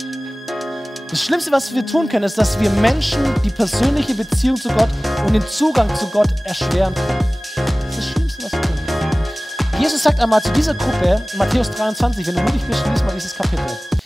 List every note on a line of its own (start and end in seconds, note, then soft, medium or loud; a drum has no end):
0.00 0.46 C4 medium
0.00 0.48 C4 medium
0.00 0.46 F4 medium
0.00 0.46 G#4 medium
0.00 1.44 G#4 medium
0.00 0.46 C5 medium
0.00 0.46 D#5 medium
0.00 1.44 F5 medium
0.00 2.39 G#6 medium
0.00 closed hi-hat medium
0.00 tambourine medium
0.13 closed hi-hat soft
0.24 snare soft
0.24 tambourine medium
0.48 1.44 F4 medium
0.48 1.44 G#4 medium
0.48 1.44 C#5 medium
0.48 1.44 D#5 medium
0.48 closed hi-hat medium
0.48 tambourine medium
0.60 closed hi-hat soft
0.60 closed hi-hat medium
0.72 tambourine medium
0.85 closed hi-hat soft
0.96 closed hi-hat medium
0.96 tambourine medium
1.09 snare soft
1.09 closed hi-hat medium
1.20 tambourine medium
1.33 closed hi-hat soft
1.44 swell medium
2.40 2.75 G#1 loud
2.40 2.72 F4 loud
2.40 2.72 G#4 medium
2.40 2.72 C5 medium
2.40 2.72 D#5 loud
2.40 13.99 G#6 medium
2.40 kick loud
2.40 closed hi-hat medium
2.40 tambourine medium
2.40 crash loud
2.40 sub drop medium
2.40 shaker soft
2.53 closed hi-hat soft
2.53 closed hi-hat medium
2.64 open hi-hat loud
2.64 tambourine medium
2.64 shaker medium
2.77 3.10 G#1 medium
2.77 2.88 F4 medium
2.77 2.88 G#4 medium
2.77 2.88 C5 medium
2.77 2.88 D#5 loud
2.77 snare soft
2.77 closed hi-hat soft
2.77 shaker soft
2.88 kick loud
2.88 snare loud
2.88 clap loud
2.88 closed hi-hat medium
2.88 tambourine medium
2.88 shaker soft
3.01 closed hi-hat soft
3.01 closed hi-hat medium
3.12 3.23 G#1 medium
3.12 3.23 F4 medium
3.12 3.23 G#4 medium
3.12 3.23 C5 medium
3.12 3.23 D#5 loud
3.12 snare soft
3.12 open hi-hat loud
3.12 tambourine medium
3.12 shaker medium
3.25 3.34 G#1 loud
3.25 3.36 F4 loud
3.25 3.36 G#4 medium
3.25 3.36 C5 medium
3.25 3.36 F5 loud
3.25 snare soft
3.25 closed hi-hat soft
3.25 shaker soft
3.36 kick loud
3.36 open hi-hat medium
3.36 tambourine medium
3.36 shaker soft
3.49 closed hi-hat medium
3.49 closed hi-hat soft
3.60 open hi-hat medium
3.60 open hi-hat loud
3.60 shaker medium
3.73 4.05 G#1 loud
3.73 4.07 F4 medium
3.73 4.07 G#4 medium
3.73 4.07 C5 medium
3.73 4.07 D#5 medium
3.73 closed hi-hat soft
3.73 shaker soft
3.84 kick loud
3.84 snare loud
3.84 clap loud
3.84 closed hi-hat medium
3.84 tambourine medium
3.84 shaker soft
3.97 closed hi-hat medium
4.08 snare soft
4.08 open hi-hat loud
4.08 tambourine medium
4.08 shaker medium
4.22 shaker soft
4.32 kick loud
4.32 closed hi-hat medium
4.32 tambourine medium
4.32 shaker soft
4.44 closed hi-hat soft
4.44 closed hi-hat medium
4.56 open hi-hat loud
4.56 tambourine medium
4.56 shaker medium
4.69 5.02 C#2 loud
4.69 4.80 F4 medium
4.69 4.80 C5 medium
4.69 4.80 C#5 medium
4.69 4.80 F5 loud
4.69 closed hi-hat soft
4.69 shaker soft
4.79 kick loud
4.79 snare loud
4.79 clap loud
4.79 closed hi-hat medium
4.79 tambourine medium
4.79 shaker soft
4.93 snare soft
4.93 closed hi-hat medium
5.04 5.15 C#2 loud
5.04 5.15 F4 loud
5.04 5.15 C5 medium
5.04 5.15 C#5 medium
5.04 5.15 D#5 loud
5.04 open hi-hat loud
5.04 tambourine medium
5.04 shaker medium
5.17 5.26 C#2 medium
5.17 5.26 F4 medium
5.17 5.26 C5 medium
5.17 5.26 C#5 medium
5.17 5.26 G#5 medium
5.17 closed hi-hat soft
5.17 shaker soft
5.28 5.39 C#2 loud
5.28 5.41 F4 medium
5.28 5.41 C5 medium
5.28 5.41 C#5 medium
5.28 5.41 D#5 loud
5.28 kick loud
5.28 closed hi-hat medium
5.28 tambourine medium
5.28 shaker soft
5.41 snare medium
5.41 closed hi-hat medium
5.52 open hi-hat loud
5.52 tambourine medium
5.52 shaker medium
5.65 open hi-hat medium
5.65 shaker soft
5.76 kick loud
5.76 snare loud
5.76 clap loud
5.76 closed hi-hat medium
5.76 tambourine medium
5.76 shaker soft
5.89 5.97 C#2 loud
5.89 5.99 F4 medium
5.89 5.99 C5 medium
5.89 5.99 C#5 medium
5.89 5.99 G#5 loud
5.89 snare medium
5.89 closed hi-hat medium
6.00 open hi-hat loud
6.00 tambourine medium
6.00 shaker medium
6.14 shaker soft
6.24 kick loud
6.24 closed hi-hat medium
6.24 tambourine loud
6.24 shaker soft
6.37 closed hi-hat soft
6.37 closed hi-hat medium
6.48 open hi-hat loud
6.48 tambourine medium
6.48 shaker medium
6.61 6.94 C2 loud
6.61 6.72 F4 medium
6.61 6.72 G#4 medium
6.61 6.72 C5 medium
6.61 6.72 D#5 loud
6.61 snare soft
6.61 closed hi-hat soft
6.61 shaker soft
6.72 kick loud
6.72 snare loud
6.72 clap loud
6.72 closed hi-hat medium
6.72 tambourine medium
6.72 shaker soft
6.85 closed hi-hat soft
6.96 7.07 C2 medium
6.96 7.07 F4 medium
6.96 7.07 G#4 medium
6.96 7.07 C5 medium
6.96 7.07 D#5 loud
6.96 snare soft
6.96 open hi-hat loud
6.96 tambourine medium
6.96 shaker medium
7.09 7.18 C2 loud
7.09 7.20 F4 loud
7.09 7.20 G#4 medium
7.09 7.20 C5 medium
7.09 7.20 F5 loud
7.09 snare medium
7.09 closed hi-hat soft
7.09 shaker soft
7.20 kick loud
7.20 open hi-hat medium
7.20 tambourine medium
7.20 shaker soft
7.33 closed hi-hat soft
7.44 open hi-hat medium
7.44 open hi-hat loud
7.44 shaker medium
7.57 8.13 C2 loud
7.57 8.15 F4 medium
7.57 8.15 G#4 medium
7.57 8.15 C5 medium
7.57 8.15 D#5 medium
7.57 closed hi-hat soft
7.57 shaker soft
7.68 kick loud
7.68 snare loud
7.68 clap loud
7.68 closed hi-hat medium
7.68 tambourine medium
7.68 shaker soft
7.81 closed hi-hat medium
7.92 snare soft
7.92 open hi-hat loud
7.92 tambourine medium
7.92 shaker medium
8.06 shaker soft
8.16 kick loud
8.16 closed hi-hat medium
8.16 tambourine medium
8.16 shaker soft
8.29 closed hi-hat soft
8.40 open hi-hat loud
8.40 tambourine medium
8.40 shaker medium
8.53 8.86 D#2 loud
8.53 8.64 F4 loud
8.53 8.64 G#4 medium
8.53 8.64 C#5 medium
8.53 8.64 F5 loud
8.53 closed hi-hat soft
8.53 shaker soft
8.64 kick loud
8.64 snare loud
8.64 clap loud
8.64 closed hi-hat medium
8.64 tambourine loud
8.64 shaker soft
8.77 snare medium
8.77 closed hi-hat medium
8.88 8.99 D#2 medium
8.88 8.99 F4 loud
8.88 8.99 G#4 medium
8.88 8.99 C#5 medium
8.88 8.99 D#5 loud
8.88 open hi-hat loud
8.88 tambourine medium
8.88 shaker medium
9.01 9.10 D#2 loud
9.01 9.11 F4 medium
9.01 9.11 G#4 medium
9.01 9.11 C#5 medium
9.01 9.11 G5 medium
9.01 closed hi-hat soft
9.01 shaker soft
9.12 9.25 F4 loud
9.12 9.25 G#4 medium
9.12 9.25 C#5 medium
9.12 9.25 D#5 loud
9.12 kick loud
9.12 closed hi-hat medium
9.12 tambourine medium
9.12 shaker soft
9.25 snare medium
9.25 closed hi-hat soft
9.36 open hi-hat loud
9.36 tambourine medium
9.36 shaker medium
9.49 open hi-hat medium
9.49 shaker soft
9.60 kick loud
9.60 snare loud
9.60 clap loud
9.60 closed hi-hat medium
9.60 tambourine loud
9.60 shaker soft
9.73 9.82 D#2 loud
9.73 9.84 F4 medium
9.73 9.84 G#4 medium
9.73 9.84 C#5 medium
9.73 9.84 G5 loud
9.73 snare medium
9.73 closed hi-hat medium
9.84 open hi-hat loud
9.84 tambourine medium
9.84 shaker medium
9.98 shaker soft
10.08 kick loud
10.08 closed hi-hat medium
10.08 tambourine medium
10.08 shaker soft
10.21 closed hi-hat soft
10.32 open hi-hat loud
10.32 tambourine medium
10.32 shaker medium
10.45 10.78 G#1 medium
10.45 10.56 F4 loud
10.45 10.56 G#4 medium
10.45 10.56 C5 medium
10.45 10.56 D#5 loud
10.45 snare soft
10.45 closed hi-hat soft
10.45 shaker soft
10.56 kick loud
10.56 snare loud
10.56 clap loud
10.56 closed hi-hat medium
10.56 tambourine medium
10.56 shaker soft
10.69 closed hi-hat soft
10.79 10.91 G#1 medium
10.79 10.91 F4 medium
10.79 10.91 G#4 medium
10.79 10.91 C5 medium
10.79 10.91 D#5 loud
10.79 snare soft
10.79 open hi-hat loud
10.79 tambourine medium
10.79 shaker medium
10.93 11.02 G#1 loud
10.93 11.04 F4 medium
10.93 11.04 G#4 medium
10.93 11.04 C5 medium
10.93 11.04 F5 loud
10.93 snare soft
10.93 closed hi-hat soft
10.93 shaker soft
11.04 kick loud
11.04 open hi-hat medium
11.04 tambourine medium
11.04 shaker soft
11.17 closed hi-hat soft
11.28 open hi-hat loud
11.28 open hi-hat medium
11.28 shaker medium
11.41 11.73 G#1 loud
11.41 11.75 F4 medium
11.41 11.75 G#4 medium
11.41 11.75 C5 medium
11.41 11.75 D#5 medium
11.41 closed hi-hat soft
11.41 shaker soft
11.52 kick loud
11.52 snare loud
11.52 clap loud
11.52 closed hi-hat medium
11.52 tambourine medium
11.52 shaker soft
11.65 closed hi-hat medium
11.75 snare soft
11.75 open hi-hat loud
11.75 tambourine medium
11.75 shaker medium
11.90 shaker soft
11.99 kick loud
11.99 closed hi-hat medium
11.99 tambourine medium
11.99 shaker soft
12.13 closed hi-hat soft
12.13 closed hi-hat medium
12.24 open hi-hat loud
12.24 tambourine medium
12.24 shaker medium
12.37 12.70 C#2 loud
12.37 12.48 F4 medium
12.37 12.48 C5 medium
12.37 12.48 C#5 medium
12.37 12.48 F5 loud
12.37 closed hi-hat soft
12.37 shaker soft
12.48 kick loud
12.48 snare loud
12.48 clap loud
12.48 closed hi-hat medium
12.48 tambourine medium
12.48 shaker soft
12.61 snare soft
12.61 closed hi-hat medium
12.72 12.82 C#2 medium
12.72 12.83 F4 loud
12.72 12.83 C5 medium
12.72 12.83 C#5 loud
12.72 12.83 D#5 loud
12.72 open hi-hat medium
12.72 tambourine medium
12.72 shaker medium
12.85 12.94 C#2 loud
12.85 12.94 F4 medium
12.85 12.94 C5 medium
12.85 12.94 C#5 medium
12.85 12.94 G#5 medium
12.85 closed hi-hat soft
12.85 shaker soft
12.96 13.07 C#2 loud
12.96 13.09 F4 loud
12.96 13.09 C5 medium
12.96 13.09 C#5 medium
12.96 13.09 D#5 loud
12.96 kick loud
12.96 closed hi-hat medium
12.96 tambourine medium
12.96 shaker soft
13.09 snare medium
13.09 closed hi-hat soft
13.19 open hi-hat loud
13.19 tambourine medium
13.19 shaker medium
13.33 open hi-hat medium
13.33 shaker soft
13.44 kick loud
13.44 snare loud
13.44 clap loud
13.44 closed hi-hat medium
13.44 tambourine medium
13.44 shaker soft
13.57 13.65 C#2 loud
13.57 13.67 F4 loud
13.57 13.67 C5 medium
13.57 13.67 C#5 medium
13.57 13.67 G#5 loud
13.57 snare medium
13.57 closed hi-hat medium
13.68 open hi-hat loud
13.68 tambourine medium
13.68 shaker medium
13.82 shaker soft
13.92 kick loud
13.92 closed hi-hat medium
13.92 tambourine medium
13.92 shaker soft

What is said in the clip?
das Schlimmste, was wir tun können, ist, dass wir Menschen die persönliche Beziehung zu Gott und den Zugang zu Gott erschweren können. Das ist das Schlimmste, was wir tun können. Jesus sagt einmal zu dieser Gruppe, Matthäus 23, wenn du mutig bist, lies mal dieses Kapitel.